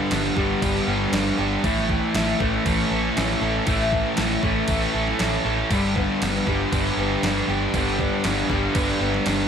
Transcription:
Already playing: distorted electric guitar G2 D3 G3 B3 D4, overdriven electric guitar G2 D3 D4 G4, twelve-string acoustic guitar D4 G4
0.11 fingered electric bass G1, distorted electric guitar G3, twelve-string acoustic guitar B3, overdriven electric guitar B3, snare, crash
0.36 fingered electric bass G1, distorted electric guitar G2 D3 G3 D4, overdriven electric guitar G3, twelve-string acoustic guitar G4, kick
0.61 fingered electric bass G1, overdriven electric guitar B3, twelve-string acoustic guitar D4, distorted electric guitar B4, kick, crash
0.87 fingered electric bass G1, twelve-string acoustic guitar B3, distorted electric guitar B3, overdriven electric guitar G4
1.12 fingered electric bass G1, twelve-string acoustic guitar D4, distorted electric guitar D4, overdriven electric guitar D4, snare, crash
1.38 fingered electric bass G1, distorted electric guitar B3, twelve-string acoustic guitar G4, overdriven electric guitar G4
1.63 fingered electric bass A1, distorted electric guitar A2 E3 A3, overdriven electric guitar A2, twelve-string acoustic guitar E3, kick, crash
1.78 snare
1.89 twelve-string acoustic guitar E3, overdriven electric guitar E3, distorted electric guitar A3, kick
2.15 fingered electric bass A1, distorted electric guitar A3, overdriven electric guitar A3, twelve-string acoustic guitar A3, snare, crash
2.39 fingered electric bass A1, distorted electric guitar A2 E3 A3 C#4, overdriven electric guitar E3, twelve-string acoustic guitar A4, kick
2.65 fingered electric bass A1, overdriven electric guitar A3, twelve-string acoustic guitar C#4, distorted electric guitar A4, kick, crash
2.90 fingered electric bass A1, twelve-string acoustic guitar E3, distorted electric guitar E4, overdriven electric guitar A4
3.17 fingered electric bass A1, overdriven electric guitar C#4, distorted electric guitar C#4, twelve-string acoustic guitar C#4, snare, crash
3.41 fingered electric bass A1, distorted electric guitar E4, overdriven electric guitar A4, twelve-string acoustic guitar A4
3.66 fingered electric bass A1, distorted electric guitar A2 E3 A3, overdriven electric guitar A2, twelve-string acoustic guitar E3, kick, crash
3.92 overdriven electric guitar E3, twelve-string acoustic guitar E3, distorted electric guitar A3, kick
4.16 fingered electric bass A1, distorted electric guitar A3, overdriven electric guitar A3, twelve-string acoustic guitar A3, snare, crash
4.42 fingered electric bass A1, overdriven electric guitar E3, distorted electric guitar E3 A3 C#4, twelve-string acoustic guitar A4, kick
4.46 distorted electric guitar A2
4.68 fingered electric bass A1, overdriven electric guitar A3, twelve-string acoustic guitar C#4, distorted electric guitar A4, kick, crash
4.93 fingered electric bass A1, twelve-string acoustic guitar E3, distorted electric guitar E4, overdriven electric guitar A4
5.08 snare
5.19 fingered electric bass A1, overdriven electric guitar C#4, distorted electric guitar C#4, twelve-string acoustic guitar C#4, snare, crash
5.45 fingered electric bass A1, distorted electric guitar E4, overdriven electric guitar A4, twelve-string acoustic guitar A4
5.70 fingered electric bass G1, distorted electric guitar G2 D3 G3, overdriven electric guitar G2, twelve-string acoustic guitar B3, kick, crash
5.96 overdriven electric guitar D3, twelve-string acoustic guitar B3, distorted electric guitar D4, kick
6.21 fingered electric bass G1, distorted electric guitar G3, overdriven electric guitar B3, twelve-string acoustic guitar B3, snare, crash
6.46 fingered electric bass G1, distorted electric guitar G2 D3 G3 D4, overdriven electric guitar G3, twelve-string acoustic guitar G4, kick
6.72 fingered electric bass G1, overdriven electric guitar B3, twelve-string acoustic guitar D4, distorted electric guitar B4, kick, crash
6.97 fingered electric bass G1, distorted electric guitar B3, twelve-string acoustic guitar B3, overdriven electric guitar G4
7.22 fingered electric bass G1, distorted electric guitar D4, overdriven electric guitar D4, twelve-string acoustic guitar D4, snare, crash
7.48 fingered electric bass G1, distorted electric guitar B3, overdriven electric guitar G4, twelve-string acoustic guitar G4
7.74 fingered electric bass G1, distorted electric guitar G2 D3 G3, overdriven electric guitar G2, twelve-string acoustic guitar B3, kick, crash
7.98 overdriven electric guitar D3, twelve-string acoustic guitar B3, distorted electric guitar D4, kick
8.24 fingered electric bass G1, distorted electric guitar G3, overdriven electric guitar B3, twelve-string acoustic guitar B3, snare, crash
8.49 fingered electric bass G1, distorted electric guitar G2 D3 G3 D4, overdriven electric guitar G3, twelve-string acoustic guitar G4, kick
8.75 fingered electric bass G1, overdriven electric guitar B3, twelve-string acoustic guitar D4, distorted electric guitar B4, kick, crash
8.99 fingered electric bass G1, distorted electric guitar B3, twelve-string acoustic guitar B3, overdriven electric guitar G4
9.14 snare
9.24 fingered electric bass G1, overdriven electric guitar D4, distorted electric guitar D4, twelve-string acoustic guitar D4, snare, crash

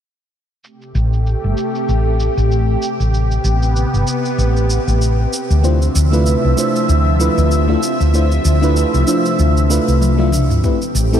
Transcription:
0.63 analog synth pad C3 A3 G4, shaker
0.82 shaker
0.95 fretless electric bass A1, shaker
1.13 shaker
1.26 shaker
1.44 fretless electric bass G1
1.57 shaker
1.75 shaker
1.88 fretless electric bass A1, shaker
2.20 shaker
2.37 fretless electric bass A1, shaker
2.52 shaker
2.82 shaker
3.00 fretless electric bass A1, shaker
3.14 analog synth pad B3, shaker
3.31 shaker
3.44 fretless electric bass A1, shaker
3.63 shaker
3.76 shaker
3.93 fretless electric bass G1, shaker
4.07 shaker
4.25 shaker
4.38 fretless electric bass A1, shaker
4.57 shaker
4.70 shaker
4.87 fretless electric bass A1, shaker
5.02 shaker
5.33 shaker
5.50 fretless electric bass D2, shaker
5.62 analog synth pad F3 E5, fm electric piano A3 D4 E4 F4 C5, shaker
5.82 shaker
5.95 fretless electric bass D2, shaker
6.11 fm electric piano A3 D4 E4 F4 B4, shaker
6.26 shaker
6.44 fretless electric bass C2
6.57 fm electric piano A3 D4 E4 F4 C5, shaker
6.76 shaker
6.89 fretless electric bass D2, shaker
7.19 fm electric piano A3 D4 E4 F4 B4, shaker
7.37 fretless electric bass D2, shaker
7.51 shaker
7.68 fm electric piano A3 D4 E4 F4 E5
7.83 shaker
8.00 fretless electric bass D2, shaker
8.13 fm electric piano A3 D4 E4 F4 C5, shaker
8.32 shaker
8.45 fretless electric bass D2, shaker
8.61 fm electric piano A3 D4 E4 F4 B4, shaker
8.77 shaker
8.94 fretless electric bass C2, shaker
9.07 fm electric piano A3 D4 E4 F4 C5, shaker
9.25 shaker
9.39 fretless electric bass D2, shaker
9.57 shaker
9.69 fm electric piano A3 D4 E4 F4 B4, shaker
9.88 fretless electric bass C2, shaker
10.02 high tom, shaker
10.17 fm electric piano A3 D4 E4 F4 E5, high tom
10.32 mid tom, shaker
10.50 fretless electric bass D2, mid tom, shaker
10.63 analog synth pad C3 A3 G4, fm electric piano A3 C4 E4 G4 B4, kick, shaker
10.82 shaker
10.95 fretless electric bass A1, shaker
11.13 fm electric piano A3 C4 E4 G4 A4, shaker

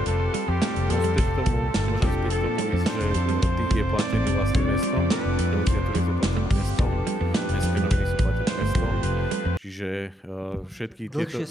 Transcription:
Already playing: grand piano G3 C4 F4 A4, analog synth pad A4 F5 G5 C6
0.06 fingered electric bass F1, flugelhorn A4, closed hi-hat
0.20 muted clean electric guitar stroke
0.34 clean electric guitar G3, closed hi-hat
0.48 fingered electric bass F2, clean electric guitar C4, flugelhorn G4
0.61 grand piano G3 C4 F4 A4, clean electric guitar A3, snare, closed hi-hat
0.76 fingered electric bass F1, closed hi-hat
0.90 fingered electric bass F2, flugelhorn A4, muted clean electric guitar stroke, closed hi-hat
1.04 clean electric guitar G3, closed hi-hat
1.18 fingered electric bass F1, kick, closed hi-hat
1.46 fingered electric bass C2, clean electric guitar F3, kick, closed hi-hat
1.74 fingered electric bass G1, muted clean electric guitar stroke, snare, closed hi-hat
1.88 clean electric guitar A3
2.02 fingered electric bass F1, grand piano F3 C4 D4 A4, clean electric guitar G3, analog synth pad C4 F5 A5 D6, flugelhorn G4, kick, closed hi-hat
2.30 flugelhorn A4, closed hi-hat
2.44 muted clean electric guitar stroke
2.58 clean electric guitar G3, closed hi-hat
2.72 fingered electric bass F2, clean electric guitar C4
2.86 grand piano F3 C4 D4 A4, clean electric guitar A3, flugelhorn C5, snare, closed hi-hat
3.01 fingered electric bass F1, closed hi-hat
3.14 fingered electric bass F2, muted clean electric guitar stroke, closed hi-hat
3.29 clean electric guitar G3, closed hi-hat
3.42 fingered electric bass F2, flugelhorn C5, kick, closed hi-hat
3.71 fingered electric bass F1, clean electric guitar F3, kick, closed hi-hat
3.99 flugelhorn D5, muted clean electric guitar stroke, snare, closed hi-hat
4.13 fingered electric bass A1, clean electric guitar A3
4.27 fingered electric bass F1, clean electric guitar G3, analog synth pad B5, closed hi-hat
4.41 fingered electric bass G1
4.54 fingered electric bass F1, grand piano F3 C4 D4 A4, flugelhorn D5, kick, closed hi-hat
4.69 muted clean electric guitar stroke
4.83 clean electric guitar G3, closed hi-hat
4.97 fingered electric bass F2, clean electric guitar C4
5.10 grand piano F3 C4 D4 A4, clean electric guitar A3, flugelhorn B4, snare, closed hi-hat
5.25 fingered electric bass F1
5.39 fingered electric bass F2, muted clean electric guitar stroke, closed hi-hat
5.53 clean electric guitar G3
5.67 fingered electric bass F1, flugelhorn C5, kick, closed hi-hat
5.95 fingered electric bass F2, clean electric guitar F3, closed hi-hat
6.23 fingered electric bass F1, muted clean electric guitar stroke, snare, closed hi-hat
6.37 clean electric guitar A3
6.51 fingered electric bass G1, clean electric guitar G3, flugelhorn G4, kick, open hi-hat
6.78 fingered electric bass F1, grand piano F3 B3 D4 G4, flugelhorn A4, analog synth pad B4 G5, kick, closed hi-hat
6.93 muted clean electric guitar stroke
7.07 clean electric guitar G3, closed hi-hat
7.21 fingered electric bass F2, clean electric guitar B3
7.34 grand piano F3 B3 D4 G4, clean electric guitar A3, flugelhorn B4, snare, closed hi-hat
7.49 fingered electric bass F1, closed hi-hat
7.63 fingered electric bass F2, muted clean electric guitar stroke, closed hi-hat
7.77 clean electric guitar G3, closed hi-hat
7.91 fingered electric bass F1, flugelhorn B4, kick, closed hi-hat
8.19 fingered electric bass A1, clean electric guitar F3, kick, closed hi-hat
8.47 flugelhorn C5, muted clean electric guitar stroke, snare, closed hi-hat
8.61 fingered electric bass G1, clean electric guitar A3
8.74 fingered electric bass F1, grand piano F3 A3 C4 G4, clean electric guitar G3, analog synth pad A4 A5, kick, closed hi-hat
8.89 fingered electric bass G1
9.03 fingered electric bass F1, flugelhorn B4, closed hi-hat
9.17 muted clean electric guitar stroke
9.31 clean electric guitar G3, closed hi-hat
9.45 fingered electric bass F2, clean electric guitar C4

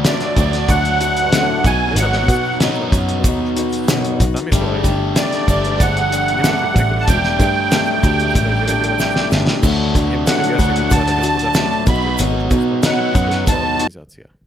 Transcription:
Already playing: overdriven electric guitar D3 F#3 A3 D4 F#4
0.04 steel-string acoustic guitar D3 F#3 A3 D4 F#4, accordion D5, snare, closed hi-hat, shaker
0.20 snare, closed hi-hat
0.36 picked electric bass D2, overdriven electric guitar D3 F#3 A3 D4 F#4, kick, closed hi-hat, shaker
0.53 snare, closed hi-hat
0.68 picked electric bass D2, steel-string acoustic guitar F#3 A3 D4, accordion F#5, kick, closed hi-hat, shaker
0.73 steel-string acoustic guitar F#4
0.85 closed hi-hat
1.01 steel-string acoustic guitar A3 D4 F#4, closed hi-hat, shaker
1.17 closed hi-hat
1.32 steel-string acoustic guitar D3 F#3 A3 D4 F#4, snare, closed hi-hat, shaker
1.63 picked electric bass B1, overdriven electric guitar B2 F#3, steel-string acoustic guitar B3 D#4 F#4, accordion G#5, kick, closed hi-hat, shaker
1.96 picked electric bass G#1, steel-string acoustic guitar B2 F#3 B3 D#4 F#4, accordion F#5, closed hi-hat, shaker
2.13 snare
2.28 picked electric bass B2, steel-string acoustic guitar B3 D#4 F#4, kick, closed hi-hat, shaker
2.60 steel-string acoustic guitar B2 F#3 B3 D#4 F#4, snare, closed hi-hat, shaker
2.92 picked electric bass F#2, kick, closed hi-hat, shaker
3.09 closed hi-hat
3.24 picked electric bass D#2, steel-string acoustic guitar F#3 B3 D#4 F#4, kick, closed hi-hat, shaker
3.56 steel-string acoustic guitar B3 D#4 F#4, closed hi-hat, shaker
3.73 closed hi-hat
3.88 steel-string acoustic guitar B2 F#3 B3 D#4 F#4, snare, closed hi-hat, shaker
4.04 closed hi-hat
4.20 picked electric bass B1, steel-string acoustic guitar B3 D#4 F#4, kick, closed hi-hat, shaker
4.36 closed hi-hat
4.52 picked electric bass G1, steel-string acoustic guitar G3 A3 D4 G4, kick, closed hi-hat, shaker
4.83 picked electric bass G1, steel-string acoustic guitar A3 D4 G4, kick, closed hi-hat, shaker
5.15 steel-string acoustic guitar G3 A3 D4 G4, accordion D5, snare, closed hi-hat, shaker
5.32 snare, closed hi-hat
5.48 picked electric bass G1, overdriven electric guitar G3 A3 D4 G4, kick, closed hi-hat, shaker
5.64 closed hi-hat
5.78 picked electric bass G1, steel-string acoustic guitar G3 A3 D4 G4, accordion F#5, kick, closed hi-hat, shaker
5.97 closed hi-hat
6.10 steel-string acoustic guitar A3 D4 G4, closed hi-hat, shaker
6.28 closed hi-hat
6.43 steel-string acoustic guitar G3 A3 D4 G4, snare, closed hi-hat, shaker
6.74 picked electric bass A1, steel-string acoustic guitar A3 D4 G4, kick, closed hi-hat, shaker
7.01 accordion A5
7.07 picked electric bass E1, steel-string acoustic guitar G3 A3 D4 G4, accordion G5, kick, closed hi-hat, shaker
7.24 snare
7.39 picked electric bass G2, steel-string acoustic guitar A3 D4 G4, accordion G5, kick, closed hi-hat, shaker
7.71 steel-string acoustic guitar G3 A3 D4 G4, snare, closed hi-hat, shaker
8.03 picked electric bass D2, overdriven electric guitar G3 A3 D4 G4, kick, closed hi-hat, shaker
8.20 closed hi-hat
8.34 picked electric bass A1, steel-string acoustic guitar G3 A3 D4 G4, kick, closed hi-hat, shaker
8.67 steel-string acoustic guitar A3 D4 G4, closed hi-hat, shaker
8.84 closed hi-hat
8.98 steel-string acoustic guitar G3 A3 D4 G4, snare, shaker
9.16 snare
9.31 picked electric bass G1, steel-string acoustic guitar A3 D4 G4, snare, shaker
9.47 snare
9.62 picked electric bass D2, steel-string acoustic guitar D3 F#3 A3 D4 F#4, kick, crash, shaker
9.94 picked electric bass D2, steel-string acoustic guitar A3 D4 F#4, kick, closed hi-hat, shaker
10.27 steel-string acoustic guitar D3 F#3 A3 D4 F#4, accordion F#5, snare, closed hi-hat, shaker
10.44 closed hi-hat
10.59 picked electric bass D2, overdriven electric guitar D3 F#3 A3 D4 F#4, kick, closed hi-hat, shaker
10.76 closed hi-hat
10.91 picked electric bass D2, steel-string acoustic guitar F#3 A3 D4 F#4, accordion A5, kick, closed hi-hat, shaker
11.08 closed hi-hat
11.22 steel-string acoustic guitar A3 D4 F#4, closed hi-hat, shaker
11.39 closed hi-hat
11.54 steel-string acoustic guitar D3 F#3 A3 D4 F#4, snare, closed hi-hat, shaker
11.87 picked electric bass B1, overdriven electric guitar B2 F#3, steel-string acoustic guitar B3 D#4 F#4, accordion B5, kick, closed hi-hat, shaker
12.18 picked electric bass G#1, steel-string acoustic guitar B2 F#3 B3 D#4 F#4, closed hi-hat, shaker
12.50 picked electric bass B2, steel-string acoustic guitar B3 D#4 F#4, kick, closed hi-hat, shaker
12.83 steel-string acoustic guitar B2 F#3 B3 D#4 F#4, accordion F#5, snare, closed hi-hat, shaker
13.15 picked electric bass F#2, kick, closed hi-hat, shaker
13.31 snare, closed hi-hat
13.47 picked electric bass D#2, steel-string acoustic guitar F#3 B3 D#4 F#4, accordion A5, kick, closed hi-hat, shaker
13.79 steel-string acoustic guitar B3 D#4 F#4, closed hi-hat

